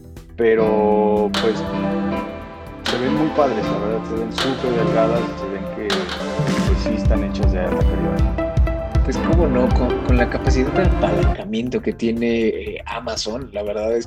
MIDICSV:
0, 0, Header, 1, 7, 480
1, 0, Start_track
1, 0, Tempo, 379747
1, 752, Time_signature, 4, 2, 24, 8
1, 14369, End_track
2, 0, Start_track
2, 0, Title_t, "Ambient pad"
2, 0, Program_c, 0, 92
2, 754, Note_on_c, 0, 76, 84
2, 755, Note_on_c, 0, 62, 78
2, 755, Note_on_c, 0, 67, 68
2, 2654, Note_off_c, 0, 76, 0
2, 2655, Note_off_c, 0, 62, 0
2, 2655, Note_off_c, 0, 67, 0
2, 2673, Note_on_c, 0, 60, 79
2, 2674, Note_on_c, 0, 69, 70
2, 2674, Note_on_c, 0, 79, 84
2, 2675, Note_on_c, 0, 71, 70
2, 4574, Note_off_c, 0, 60, 0
2, 4574, Note_off_c, 0, 69, 0
2, 4574, Note_off_c, 0, 71, 0
2, 4574, Note_off_c, 0, 79, 0
2, 4591, Note_on_c, 0, 72, 72
2, 4592, Note_on_c, 0, 53, 69
2, 4592, Note_on_c, 0, 62, 75
2, 4593, Note_on_c, 0, 76, 87
2, 6493, Note_off_c, 0, 62, 0
2, 6494, Note_off_c, 0, 76, 0
2, 6514, Note_on_c, 0, 79, 86
2, 8393, Note_off_c, 0, 72, 0
2, 8394, Note_off_c, 0, 53, 0
2, 8414, Note_off_c, 0, 79, 0
2, 8431, Note_on_c, 0, 74, 73
2, 8432, Note_on_c, 0, 64, 79
2, 8432, Note_on_c, 0, 79, 86
2, 10333, Note_off_c, 0, 64, 0
2, 10333, Note_off_c, 0, 74, 0
2, 10352, Note_on_c, 0, 69, 70
2, 10352, Note_on_c, 0, 71, 70
2, 12234, Note_off_c, 0, 79, 0
2, 12253, Note_off_c, 0, 69, 0
2, 12253, Note_off_c, 0, 71, 0
2, 12272, Note_on_c, 0, 72, 70
2, 12273, Note_on_c, 0, 62, 77
2, 12273, Note_on_c, 0, 74, 88
2, 14174, Note_off_c, 0, 62, 0
2, 14174, Note_off_c, 0, 74, 0
2, 14369, Note_off_c, 0, 72, 0
2, 14369, End_track
3, 0, Start_track
3, 0, Title_t, "Supersaw synth"
3, 0, Program_c, 1, 81
3, 750, Note_on_c, 1, 52, 82
3, 750, Note_on_c, 1, 79, 89
3, 751, Note_on_c, 1, 64, 75
3, 751, Note_on_c, 1, 71, 76
3, 751, Note_on_c, 1, 74, 76
3, 868, Note_off_c, 1, 52, 0
3, 868, Note_off_c, 1, 79, 0
3, 869, Note_off_c, 1, 64, 0
3, 869, Note_off_c, 1, 71, 0
3, 869, Note_off_c, 1, 74, 0
3, 1709, Note_on_c, 1, 71, 64
3, 1710, Note_on_c, 1, 52, 69
3, 1710, Note_on_c, 1, 64, 65
3, 1710, Note_on_c, 1, 74, 62
3, 1710, Note_on_c, 1, 79, 73
3, 1828, Note_off_c, 1, 52, 0
3, 1828, Note_off_c, 1, 64, 0
3, 1828, Note_off_c, 1, 71, 0
3, 1828, Note_off_c, 1, 74, 0
3, 1829, Note_off_c, 1, 79, 0
3, 1951, Note_on_c, 1, 71, 63
3, 1952, Note_on_c, 1, 52, 71
3, 1952, Note_on_c, 1, 64, 64
3, 1952, Note_on_c, 1, 74, 61
3, 1952, Note_on_c, 1, 81, 75
3, 2286, Note_off_c, 1, 52, 0
3, 2286, Note_off_c, 1, 64, 0
3, 2286, Note_off_c, 1, 71, 0
3, 2286, Note_off_c, 1, 74, 0
3, 2286, Note_off_c, 1, 81, 0
3, 2315, Note_on_c, 1, 52, 84
3, 2315, Note_on_c, 1, 64, 84
3, 2315, Note_on_c, 1, 74, 82
3, 2316, Note_on_c, 1, 71, 78
3, 2316, Note_on_c, 1, 79, 93
3, 2644, Note_off_c, 1, 52, 0
3, 2644, Note_off_c, 1, 64, 0
3, 2644, Note_off_c, 1, 71, 0
3, 2644, Note_off_c, 1, 74, 0
3, 2644, Note_off_c, 1, 79, 0
3, 2672, Note_on_c, 1, 57, 81
3, 2672, Note_on_c, 1, 64, 78
3, 2672, Note_on_c, 1, 72, 75
3, 2672, Note_on_c, 1, 79, 91
3, 2673, Note_on_c, 1, 71, 74
3, 2789, Note_off_c, 1, 57, 0
3, 2790, Note_off_c, 1, 64, 0
3, 2790, Note_off_c, 1, 71, 0
3, 2790, Note_off_c, 1, 72, 0
3, 2790, Note_off_c, 1, 79, 0
3, 3631, Note_on_c, 1, 64, 62
3, 3632, Note_on_c, 1, 57, 70
3, 3632, Note_on_c, 1, 71, 65
3, 3632, Note_on_c, 1, 72, 64
3, 3632, Note_on_c, 1, 79, 76
3, 3749, Note_off_c, 1, 57, 0
3, 3749, Note_off_c, 1, 64, 0
3, 3749, Note_off_c, 1, 71, 0
3, 3749, Note_off_c, 1, 79, 0
3, 3750, Note_off_c, 1, 72, 0
3, 3870, Note_on_c, 1, 64, 64
3, 3870, Note_on_c, 1, 71, 60
3, 3871, Note_on_c, 1, 57, 69
3, 3871, Note_on_c, 1, 72, 63
3, 3871, Note_on_c, 1, 81, 78
3, 4205, Note_off_c, 1, 64, 0
3, 4205, Note_off_c, 1, 71, 0
3, 4206, Note_off_c, 1, 57, 0
3, 4206, Note_off_c, 1, 72, 0
3, 4206, Note_off_c, 1, 81, 0
3, 4234, Note_on_c, 1, 72, 86
3, 4235, Note_on_c, 1, 57, 87
3, 4235, Note_on_c, 1, 64, 83
3, 4235, Note_on_c, 1, 71, 83
3, 4235, Note_on_c, 1, 79, 101
3, 4564, Note_off_c, 1, 57, 0
3, 4564, Note_off_c, 1, 64, 0
3, 4564, Note_off_c, 1, 71, 0
3, 4564, Note_off_c, 1, 72, 0
3, 4564, Note_off_c, 1, 79, 0
3, 4591, Note_on_c, 1, 50, 83
3, 4591, Note_on_c, 1, 62, 75
3, 4591, Note_on_c, 1, 65, 77
3, 4591, Note_on_c, 1, 72, 75
3, 4591, Note_on_c, 1, 76, 91
3, 4709, Note_off_c, 1, 50, 0
3, 4709, Note_off_c, 1, 62, 0
3, 4709, Note_off_c, 1, 65, 0
3, 4709, Note_off_c, 1, 72, 0
3, 4709, Note_off_c, 1, 76, 0
3, 5551, Note_on_c, 1, 50, 68
3, 5551, Note_on_c, 1, 65, 64
3, 5551, Note_on_c, 1, 72, 64
3, 5551, Note_on_c, 1, 76, 78
3, 5552, Note_on_c, 1, 62, 61
3, 5669, Note_off_c, 1, 50, 0
3, 5669, Note_off_c, 1, 62, 0
3, 5669, Note_off_c, 1, 65, 0
3, 5669, Note_off_c, 1, 72, 0
3, 5669, Note_off_c, 1, 76, 0
3, 5792, Note_on_c, 1, 50, 69
3, 5792, Note_on_c, 1, 65, 63
3, 5792, Note_on_c, 1, 77, 77
3, 5793, Note_on_c, 1, 62, 64
3, 5793, Note_on_c, 1, 72, 66
3, 6126, Note_off_c, 1, 50, 0
3, 6126, Note_off_c, 1, 65, 0
3, 6126, Note_off_c, 1, 77, 0
3, 6127, Note_off_c, 1, 62, 0
3, 6127, Note_off_c, 1, 72, 0
3, 6155, Note_on_c, 1, 50, 90
3, 6155, Note_on_c, 1, 62, 78
3, 6155, Note_on_c, 1, 65, 80
3, 6155, Note_on_c, 1, 72, 85
3, 6156, Note_on_c, 1, 76, 103
3, 6484, Note_off_c, 1, 50, 0
3, 6484, Note_off_c, 1, 62, 0
3, 6484, Note_off_c, 1, 65, 0
3, 6484, Note_off_c, 1, 72, 0
3, 6484, Note_off_c, 1, 76, 0
3, 6511, Note_on_c, 1, 55, 82
3, 6511, Note_on_c, 1, 62, 76
3, 6511, Note_on_c, 1, 69, 76
3, 6512, Note_on_c, 1, 72, 77
3, 6512, Note_on_c, 1, 77, 90
3, 6629, Note_off_c, 1, 55, 0
3, 6629, Note_off_c, 1, 62, 0
3, 6629, Note_off_c, 1, 69, 0
3, 6629, Note_off_c, 1, 72, 0
3, 6629, Note_off_c, 1, 77, 0
3, 7472, Note_on_c, 1, 72, 64
3, 7473, Note_on_c, 1, 55, 70
3, 7473, Note_on_c, 1, 62, 65
3, 7473, Note_on_c, 1, 69, 67
3, 7473, Note_on_c, 1, 77, 75
3, 7589, Note_off_c, 1, 72, 0
3, 7590, Note_off_c, 1, 55, 0
3, 7590, Note_off_c, 1, 62, 0
3, 7590, Note_off_c, 1, 69, 0
3, 7590, Note_off_c, 1, 77, 0
3, 7834, Note_on_c, 1, 55, 72
3, 7835, Note_on_c, 1, 62, 69
3, 7835, Note_on_c, 1, 69, 70
3, 7835, Note_on_c, 1, 72, 67
3, 7835, Note_on_c, 1, 76, 82
3, 8403, Note_off_c, 1, 55, 0
3, 8404, Note_off_c, 1, 62, 0
3, 8404, Note_off_c, 1, 69, 0
3, 8404, Note_off_c, 1, 72, 0
3, 8404, Note_off_c, 1, 76, 0
3, 8431, Note_on_c, 1, 52, 83
3, 8431, Note_on_c, 1, 64, 77
3, 8431, Note_on_c, 1, 71, 75
3, 8431, Note_on_c, 1, 74, 76
3, 8549, Note_off_c, 1, 52, 0
3, 8549, Note_off_c, 1, 64, 0
3, 8549, Note_off_c, 1, 71, 0
3, 8549, Note_off_c, 1, 74, 0
3, 9390, Note_on_c, 1, 52, 71
3, 9390, Note_on_c, 1, 71, 64
3, 9390, Note_on_c, 1, 74, 65
3, 9390, Note_on_c, 1, 79, 80
3, 9391, Note_on_c, 1, 64, 64
3, 9508, Note_off_c, 1, 52, 0
3, 9508, Note_off_c, 1, 71, 0
3, 9508, Note_off_c, 1, 74, 0
3, 9509, Note_off_c, 1, 64, 0
3, 9509, Note_off_c, 1, 79, 0
3, 9631, Note_on_c, 1, 71, 63
3, 9632, Note_on_c, 1, 52, 69
3, 9632, Note_on_c, 1, 64, 66
3, 9632, Note_on_c, 1, 74, 64
3, 9632, Note_on_c, 1, 81, 74
3, 9966, Note_off_c, 1, 64, 0
3, 9966, Note_off_c, 1, 71, 0
3, 9966, Note_off_c, 1, 74, 0
3, 9966, Note_off_c, 1, 81, 0
3, 9967, Note_off_c, 1, 52, 0
3, 9996, Note_on_c, 1, 52, 90
3, 9996, Note_on_c, 1, 64, 84
3, 9996, Note_on_c, 1, 71, 83
3, 9996, Note_on_c, 1, 74, 84
3, 9996, Note_on_c, 1, 79, 104
3, 10324, Note_off_c, 1, 52, 0
3, 10324, Note_off_c, 1, 64, 0
3, 10324, Note_off_c, 1, 71, 0
3, 10324, Note_off_c, 1, 79, 0
3, 10325, Note_off_c, 1, 74, 0
3, 10351, Note_on_c, 1, 79, 94
3, 10469, Note_off_c, 1, 79, 0
3, 11311, Note_on_c, 1, 57, 71
3, 11311, Note_on_c, 1, 71, 65
3, 11311, Note_on_c, 1, 72, 63
3, 11311, Note_on_c, 1, 79, 78
3, 11312, Note_on_c, 1, 64, 65
3, 11429, Note_off_c, 1, 57, 0
3, 11429, Note_off_c, 1, 64, 0
3, 11429, Note_off_c, 1, 71, 0
3, 11429, Note_off_c, 1, 72, 0
3, 11429, Note_off_c, 1, 79, 0
3, 11550, Note_on_c, 1, 81, 77
3, 11551, Note_on_c, 1, 57, 69
3, 11551, Note_on_c, 1, 64, 63
3, 11551, Note_on_c, 1, 71, 66
3, 11551, Note_on_c, 1, 72, 64
3, 11885, Note_off_c, 1, 81, 0
3, 11886, Note_off_c, 1, 57, 0
3, 11886, Note_off_c, 1, 64, 0
3, 11886, Note_off_c, 1, 71, 0
3, 11886, Note_off_c, 1, 72, 0
3, 11915, Note_on_c, 1, 57, 94
3, 11915, Note_on_c, 1, 64, 84
3, 11915, Note_on_c, 1, 72, 81
3, 11916, Note_on_c, 1, 71, 87
3, 11916, Note_on_c, 1, 79, 100
3, 12244, Note_off_c, 1, 57, 0
3, 12244, Note_off_c, 1, 64, 0
3, 12244, Note_off_c, 1, 71, 0
3, 12244, Note_off_c, 1, 72, 0
3, 12244, Note_off_c, 1, 79, 0
3, 12272, Note_on_c, 1, 50, 85
3, 12272, Note_on_c, 1, 65, 79
3, 12272, Note_on_c, 1, 72, 74
3, 12272, Note_on_c, 1, 76, 89
3, 12389, Note_off_c, 1, 50, 0
3, 12389, Note_off_c, 1, 65, 0
3, 12389, Note_off_c, 1, 72, 0
3, 12389, Note_off_c, 1, 76, 0
3, 13232, Note_on_c, 1, 50, 73
3, 13232, Note_on_c, 1, 62, 64
3, 13232, Note_on_c, 1, 72, 65
3, 13232, Note_on_c, 1, 76, 82
3, 13233, Note_on_c, 1, 65, 65
3, 13349, Note_off_c, 1, 50, 0
3, 13349, Note_off_c, 1, 62, 0
3, 13349, Note_off_c, 1, 72, 0
3, 13349, Note_off_c, 1, 76, 0
3, 13350, Note_off_c, 1, 65, 0
3, 13472, Note_on_c, 1, 65, 65
3, 13473, Note_on_c, 1, 50, 71
3, 13473, Note_on_c, 1, 62, 63
3, 13473, Note_on_c, 1, 72, 64
3, 13473, Note_on_c, 1, 77, 75
3, 13806, Note_off_c, 1, 65, 0
3, 13807, Note_off_c, 1, 50, 0
3, 13807, Note_off_c, 1, 62, 0
3, 13807, Note_off_c, 1, 72, 0
3, 13807, Note_off_c, 1, 77, 0
3, 13836, Note_on_c, 1, 62, 84
3, 13836, Note_on_c, 1, 76, 102
3, 13837, Note_on_c, 1, 50, 92
3, 13837, Note_on_c, 1, 65, 84
3, 13837, Note_on_c, 1, 72, 87
3, 14165, Note_off_c, 1, 50, 0
3, 14165, Note_off_c, 1, 62, 0
3, 14165, Note_off_c, 1, 65, 0
3, 14165, Note_off_c, 1, 72, 0
3, 14165, Note_off_c, 1, 76, 0
3, 14192, Note_on_c, 1, 72, 77
3, 14193, Note_on_c, 1, 55, 85
3, 14193, Note_on_c, 1, 62, 76
3, 14193, Note_on_c, 1, 69, 74
3, 14310, Note_off_c, 1, 55, 0
3, 14310, Note_off_c, 1, 62, 0
3, 14310, Note_off_c, 1, 69, 0
3, 14310, Note_off_c, 1, 72, 0
3, 14369, End_track
4, 0, Start_track
4, 0, Title_t, "Synth pluck"
4, 0, Program_c, 2, 84
4, 8434, Note_on_c, 2, 62, 73
4, 8434, Note_on_c, 2, 74, 96
4, 8647, Note_off_c, 2, 62, 0
4, 8647, Note_off_c, 2, 74, 0
4, 8672, Note_on_c, 2, 62, 82
4, 8672, Note_on_c, 2, 74, 93
4, 8993, Note_off_c, 2, 62, 0
4, 8993, Note_off_c, 2, 74, 0
4, 9037, Note_on_c, 2, 62, 78
4, 9037, Note_on_c, 2, 74, 94
4, 9353, Note_off_c, 2, 62, 0
4, 9353, Note_off_c, 2, 74, 0
4, 9393, Note_on_c, 2, 62, 75
4, 9394, Note_on_c, 2, 74, 94
4, 9714, Note_off_c, 2, 62, 0
4, 9714, Note_off_c, 2, 74, 0
4, 9756, Note_on_c, 2, 59, 76
4, 9756, Note_on_c, 2, 71, 90
4, 10259, Note_off_c, 2, 71, 0
4, 10260, Note_off_c, 2, 59, 0
4, 10354, Note_on_c, 2, 64, 76
4, 10354, Note_on_c, 2, 76, 99
4, 10567, Note_off_c, 2, 64, 0
4, 10567, Note_off_c, 2, 76, 0
4, 10595, Note_on_c, 2, 64, 77
4, 10595, Note_on_c, 2, 76, 99
4, 10915, Note_off_c, 2, 64, 0
4, 10915, Note_off_c, 2, 76, 0
4, 10959, Note_on_c, 2, 64, 79
4, 10959, Note_on_c, 2, 76, 94
4, 11274, Note_off_c, 2, 64, 0
4, 11274, Note_off_c, 2, 76, 0
4, 11313, Note_on_c, 2, 64, 73
4, 11313, Note_on_c, 2, 76, 91
4, 11634, Note_off_c, 2, 64, 0
4, 11634, Note_off_c, 2, 76, 0
4, 11676, Note_on_c, 2, 74, 94
4, 11677, Note_on_c, 2, 62, 73
4, 12179, Note_off_c, 2, 74, 0
4, 12180, Note_off_c, 2, 62, 0
4, 12274, Note_on_c, 2, 67, 75
4, 12274, Note_on_c, 2, 79, 98
4, 12486, Note_off_c, 2, 79, 0
4, 12487, Note_off_c, 2, 67, 0
4, 12513, Note_on_c, 2, 79, 94
4, 12514, Note_on_c, 2, 67, 80
4, 12834, Note_off_c, 2, 79, 0
4, 12835, Note_off_c, 2, 67, 0
4, 12876, Note_on_c, 2, 67, 77
4, 12876, Note_on_c, 2, 79, 92
4, 13192, Note_off_c, 2, 67, 0
4, 13192, Note_off_c, 2, 79, 0
4, 13232, Note_on_c, 2, 79, 92
4, 13233, Note_on_c, 2, 67, 75
4, 13553, Note_off_c, 2, 79, 0
4, 13554, Note_off_c, 2, 67, 0
4, 13597, Note_on_c, 2, 65, 74
4, 13597, Note_on_c, 2, 77, 91
4, 14100, Note_off_c, 2, 65, 0
4, 14100, Note_off_c, 2, 77, 0
4, 14189, Note_on_c, 2, 65, 75
4, 14190, Note_on_c, 2, 77, 99
4, 14369, Note_off_c, 2, 65, 0
4, 14369, Note_off_c, 2, 77, 0
4, 14369, End_track
5, 0, Start_track
5, 0, Title_t, "Clean electric guitar"
5, 0, Program_c, 3, 27
5, 727, Note_on_c, 3, 55, 80
5, 744, Note_on_c, 3, 62, 75
5, 760, Note_on_c, 3, 64, 72
5, 777, Note_on_c, 3, 71, 88
5, 2152, Note_off_c, 3, 55, 0
5, 2160, Note_off_c, 3, 62, 0
5, 2169, Note_off_c, 3, 64, 0
5, 2177, Note_off_c, 3, 71, 0
5, 2179, Note_on_c, 3, 55, 83
5, 2188, Note_on_c, 3, 62, 74
5, 2196, Note_on_c, 3, 64, 72
5, 2204, Note_on_c, 3, 71, 85
5, 2638, Note_off_c, 3, 55, 0
5, 2642, Note_off_c, 3, 62, 0
5, 2646, Note_off_c, 3, 64, 0
5, 2650, Note_off_c, 3, 71, 0
5, 2660, Note_on_c, 3, 57, 79
5, 2668, Note_on_c, 3, 60, 76
5, 2677, Note_on_c, 3, 67, 74
5, 2685, Note_on_c, 3, 71, 85
5, 2764, Note_off_c, 3, 57, 0
5, 2768, Note_off_c, 3, 60, 0
5, 2772, Note_off_c, 3, 67, 0
5, 2776, Note_off_c, 3, 71, 0
5, 3848, Note_on_c, 3, 57, 84
5, 3864, Note_on_c, 3, 60, 79
5, 3880, Note_on_c, 3, 67, 77
5, 3897, Note_on_c, 3, 71, 98
5, 4552, Note_off_c, 3, 57, 0
5, 4560, Note_off_c, 3, 60, 0
5, 4564, Note_on_c, 3, 53, 84
5, 4568, Note_off_c, 3, 67, 0
5, 4577, Note_off_c, 3, 71, 0
5, 4581, Note_on_c, 3, 62, 78
5, 4598, Note_on_c, 3, 64, 78
5, 4616, Note_on_c, 3, 72, 89
5, 5991, Note_off_c, 3, 53, 0
5, 5999, Note_off_c, 3, 62, 0
5, 6007, Note_off_c, 3, 64, 0
5, 6016, Note_off_c, 3, 72, 0
5, 6021, Note_on_c, 3, 53, 82
5, 6030, Note_on_c, 3, 62, 73
5, 6037, Note_on_c, 3, 64, 76
5, 6047, Note_on_c, 3, 72, 89
5, 6479, Note_off_c, 3, 53, 0
5, 6483, Note_off_c, 3, 62, 0
5, 6487, Note_off_c, 3, 64, 0
5, 6492, Note_off_c, 3, 72, 0
5, 6500, Note_on_c, 3, 55, 83
5, 6509, Note_on_c, 3, 62, 74
5, 6517, Note_on_c, 3, 65, 74
5, 6526, Note_on_c, 3, 72, 90
5, 6604, Note_off_c, 3, 55, 0
5, 6609, Note_off_c, 3, 62, 0
5, 6613, Note_off_c, 3, 65, 0
5, 6617, Note_off_c, 3, 72, 0
5, 8182, Note_on_c, 3, 55, 79
5, 8189, Note_on_c, 3, 62, 70
5, 8198, Note_on_c, 3, 65, 72
5, 8207, Note_on_c, 3, 72, 89
5, 8396, Note_off_c, 3, 55, 0
5, 8403, Note_off_c, 3, 62, 0
5, 8407, Note_off_c, 3, 65, 0
5, 8411, Note_on_c, 3, 55, 82
5, 8412, Note_off_c, 3, 72, 0
5, 8427, Note_on_c, 3, 62, 76
5, 8445, Note_on_c, 3, 64, 74
5, 8461, Note_on_c, 3, 71, 92
5, 9834, Note_off_c, 3, 55, 0
5, 9842, Note_off_c, 3, 62, 0
5, 9851, Note_off_c, 3, 64, 0
5, 9859, Note_off_c, 3, 71, 0
5, 9860, Note_on_c, 3, 55, 83
5, 9869, Note_on_c, 3, 62, 77
5, 9877, Note_on_c, 3, 64, 77
5, 9885, Note_on_c, 3, 71, 88
5, 10318, Note_off_c, 3, 55, 0
5, 10323, Note_off_c, 3, 62, 0
5, 10327, Note_off_c, 3, 64, 0
5, 10331, Note_off_c, 3, 71, 0
5, 10340, Note_on_c, 3, 55, 83
5, 10349, Note_on_c, 3, 59, 79
5, 10358, Note_on_c, 3, 60, 77
5, 10366, Note_on_c, 3, 69, 93
5, 10444, Note_off_c, 3, 55, 0
5, 10448, Note_off_c, 3, 59, 0
5, 10453, Note_off_c, 3, 60, 0
5, 10457, Note_off_c, 3, 69, 0
5, 11528, Note_on_c, 3, 55, 84
5, 11544, Note_on_c, 3, 59, 76
5, 11561, Note_on_c, 3, 60, 78
5, 11577, Note_on_c, 3, 69, 96
5, 12232, Note_off_c, 3, 55, 0
5, 12240, Note_off_c, 3, 59, 0
5, 12243, Note_off_c, 3, 69, 0
5, 12248, Note_on_c, 3, 64, 85
5, 12249, Note_off_c, 3, 60, 0
5, 12265, Note_on_c, 3, 60, 77
5, 12282, Note_on_c, 3, 62, 75
5, 12298, Note_on_c, 3, 65, 96
5, 13672, Note_off_c, 3, 64, 0
5, 13681, Note_off_c, 3, 60, 0
5, 13689, Note_off_c, 3, 62, 0
5, 13697, Note_off_c, 3, 65, 0
5, 13700, Note_on_c, 3, 53, 87
5, 13708, Note_on_c, 3, 60, 75
5, 13716, Note_on_c, 3, 62, 81
5, 13724, Note_on_c, 3, 65, 93
5, 14158, Note_off_c, 3, 53, 0
5, 14162, Note_off_c, 3, 60, 0
5, 14166, Note_off_c, 3, 62, 0
5, 14171, Note_off_c, 3, 65, 0
5, 14180, Note_on_c, 3, 53, 86
5, 14188, Note_on_c, 3, 60, 78
5, 14197, Note_on_c, 3, 62, 79
5, 14205, Note_on_c, 3, 67, 98
5, 14284, Note_off_c, 3, 53, 0
5, 14288, Note_off_c, 3, 60, 0
5, 14293, Note_off_c, 3, 62, 0
5, 14297, Note_off_c, 3, 67, 0
5, 14369, End_track
6, 0, Start_track
6, 0, Title_t, "Riser"
6, 0, Program_c, 4, 103
6, 8433, Note_on_c, 4, 60, 79
6, 14369, Note_off_c, 4, 60, 0
6, 14369, End_track
7, 0, Start_track
7, 0, Title_t, "Drums"
7, 1711, Note_on_c, 9, 39, 100
7, 1838, Note_off_c, 9, 39, 0
7, 3631, Note_on_c, 9, 39, 113
7, 3757, Note_off_c, 9, 39, 0
7, 5550, Note_on_c, 9, 39, 110
7, 5677, Note_off_c, 9, 39, 0
7, 7472, Note_on_c, 9, 39, 110
7, 7598, Note_off_c, 9, 39, 0
7, 7712, Note_on_c, 9, 39, 62
7, 7838, Note_off_c, 9, 39, 0
7, 8076, Note_on_c, 9, 48, 46
7, 8192, Note_on_c, 9, 38, 71
7, 8202, Note_off_c, 9, 48, 0
7, 8315, Note_off_c, 9, 38, 0
7, 8315, Note_on_c, 9, 38, 79
7, 8434, Note_on_c, 9, 36, 100
7, 8442, Note_off_c, 9, 38, 0
7, 8560, Note_off_c, 9, 36, 0
7, 8914, Note_on_c, 9, 36, 96
7, 9040, Note_off_c, 9, 36, 0
7, 9393, Note_on_c, 9, 36, 91
7, 9519, Note_off_c, 9, 36, 0
7, 9872, Note_on_c, 9, 36, 91
7, 9999, Note_off_c, 9, 36, 0
7, 10353, Note_on_c, 9, 36, 94
7, 10479, Note_off_c, 9, 36, 0
7, 10832, Note_on_c, 9, 36, 93
7, 10959, Note_off_c, 9, 36, 0
7, 11312, Note_on_c, 9, 36, 96
7, 11438, Note_off_c, 9, 36, 0
7, 11792, Note_on_c, 9, 36, 100
7, 11919, Note_off_c, 9, 36, 0
7, 12272, Note_on_c, 9, 36, 92
7, 12398, Note_off_c, 9, 36, 0
7, 12752, Note_on_c, 9, 36, 88
7, 12878, Note_off_c, 9, 36, 0
7, 13231, Note_on_c, 9, 36, 92
7, 13358, Note_off_c, 9, 36, 0
7, 13711, Note_on_c, 9, 36, 95
7, 13838, Note_off_c, 9, 36, 0
7, 14192, Note_on_c, 9, 36, 100
7, 14318, Note_off_c, 9, 36, 0
7, 14369, End_track
0, 0, End_of_file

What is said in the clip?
pero pues se ven muy padres, la verdad, se ven súper delgadas y se ven que pues sí están hechas de alta calidad. Pues cómo no, con, la capacidad de apalancamiento que tiene eh, Amazon, la verdad es